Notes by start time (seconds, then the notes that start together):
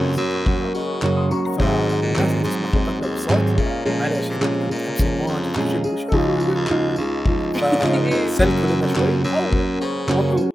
Already playing: F2 F#2 C#3 F#3 A#3 C#4 F#4 A#4 C#5 F#5 C#6
0.17 F#2 F#3 A#3 C#4 F#4, tambourine
0.46 F#3 A#3 C#4 F#4, kick
0.73 C#3 C#4 F#4 A#4 D#5, tambourine
1.02 F#2 C#3 F#3 A#3 C#4 F#4, clap
1.17 C6 D#6
1.31 F#3 A#3 C#4 F#4 A#5 C#6, tambourine
1.46 F#5 A#5
1.57 G#2 D#3 F#3 G#3 C4 D#4 G#4 C5 F5 C6, kick
1.61 D#5
1.68 F#5
1.89 tambourine
2.02 A#2
2.16 G#2 D#3 F#3 G#3 C4 G#4, clap
2.44 G#2 F#3 G#3 C4 G#4, tambourine
2.72 F#3 G#3 C4 G#4, kick
3.01 D#2, tambourine
3.29 G#2 D#3 F#3 G#3 C4 G#4, clap
3.56 A#2 G#3 C#4 G#4 A#4 C#5 F5 A#5, kick, tambourine
3.60 E5
3.67 F5
3.85 A#2 F3 G#3 C#4 G#4
4.15 tambourine
4.29 C3
4.41 A#2 F3 G#3 C#4 G#4, clap
4.70 A#2 G#3 C#4 G#4, tambourine
4.99 F3 G#3 C#4 G#4, kick
5.27 F2, tambourine
5.55 A#2 F3 G#3 C#4 G#4, clap
5.84 G#3 C#4 G#4, tambourine
6.10 C#2 C#3 F3 G#3 D#4 F4 G#4 C#5 D#5 G#5, kick
6.15 F5
6.40 tambourine
6.55 D#2
6.67 C#3 F3 G#3 F4, clap
6.71 D#4
6.96 C#2 F4, tambourine
7.00 G#3 D#4
7.26 F3 G#3 D#4 F4, kick
7.54 G#2, tambourine
7.81 C#3 F3 G#3 D#4 F4 G#4 C#5 D#5, clap
8.10 F2 G#3 D#4 F4, tambourine
8.37 F#2 C#3 F#3 A#3 C#4 F#4 A#4 F#5, kick
8.41 C#4 F#5
8.68 tambourine
8.82 F2
8.95 F#2 C#3 F#3 A#3 C#4 F#4, clap
9.24 F#2 F#3 A#3 C#4 F#4, tambourine
9.51 F#3 A#3 C#4 F#4, kick
9.80 C#3 C#4 F#4 A#4 C5, tambourine
10.08 F#2 C#3 F#3 A#3 C#4 F#4, clap
10.36 F#3 A#3 C#4 F#4, tambourine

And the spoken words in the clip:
ناس نكلمها. فالناس اللي تسمع حلقتنا بالصوت معليش إحنا بنكون متحمسين واجد وكل شوي بنقول شوفوا شوفوا. فسلكوا لنا شوي أو روحوا